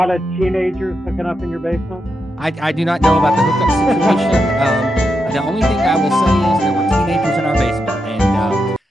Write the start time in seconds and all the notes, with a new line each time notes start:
Already playing: F2
0.11 F3
0.42 C3, bombo low
0.73 E4, bombo low
0.90 bombo low
1.07 G3, bombo low
1.39 E4, bombo low
1.72 A2, bombo low
2.04 C4, bombo low
2.20 bombo low
2.38 E3
2.70 C4
3.01 G2 G4 B4 D5 G5 B5, bombo low, shaker
3.18 A2 A5
3.35 B2 G3 B3 D4 B4 D5 G5 B5, shaker
3.52 B4 D5 B5
3.66 G2 D3 G4 B4 D5 G5 A5 B5, bombo low, shaker
3.73 G5
3.98 G2 G3 B3 D4 B4 D5 G5 B5, shaker
4.16 E2 B4 D5 E5 B5
4.32 A2 E4 A4 C5 E5 A5, bombo low, shaker
4.64 D2 A3 C4 E4 A4 D5 E5 A5, shaker
4.81 E2 E4 A4 E5 A5
4.96 E2 E4 A4 C5 E5 A5, bombo low, shaker
5.28 A3 C4 E4 A4 E5 A5, shaker
5.47 E4 A4 A5
5.61 E2 C3 E4 G4 C5 E5 G5, bombo low, shaker
5.77 G2 G5
5.92 G3 C4 E4 C5 E5 G5, shaker
6.10 C3 E4 C5 G5 C6
6.26 G2 E4 G4 C5 E5 G5, bombo low, shaker
6.42 A2 A5
6.58 G2 G3 C4 E4 C5 E5 G5, shaker
6.74 G2 E4 C5 G5
6.89 D3 A4 D5 F5 A5, bombo low, shaker
7.06 A2 G5
7.23 A2 A3 D4 F4 A4 D5 F5, shaker
7.39 D5 F5
7.54 A2 A4 D5 F5, bombo low, shaker
7.86 A3 D4 F4 A4 D5 F5, bombo rim, shaker
8.03 D5 F5
8.18 G2 G4 B4 D5 G5 B5, bombo low, shaker
8.35 A2 A5
8.49 B2 B3 D4 G4 B4 D5 G5 B5, shaker
8.67 B4 D5 B5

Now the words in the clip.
lot of teenagers hooking up in your basement. I, I do not know about the hookup situation. um, the only thing I will say is there were teenagers in our basement, and um,